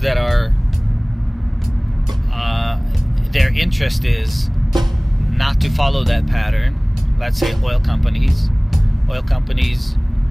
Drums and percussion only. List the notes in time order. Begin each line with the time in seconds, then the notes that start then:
0.28 kick, closed hi-hat
0.73 kick, closed hi-hat
1.62 kick, closed hi-hat
2.07 cross-stick, closed hi-hat
2.95 kick, closed hi-hat
3.40 kick, closed hi-hat
4.28 kick, closed hi-hat
4.73 snare, closed hi-hat
5.61 kick, closed hi-hat
6.06 kick, closed hi-hat
6.97 closed hi-hat
7.39 snare, closed hi-hat
8.28 kick, closed hi-hat
8.73 kick, closed hi-hat
9.62 kick, closed hi-hat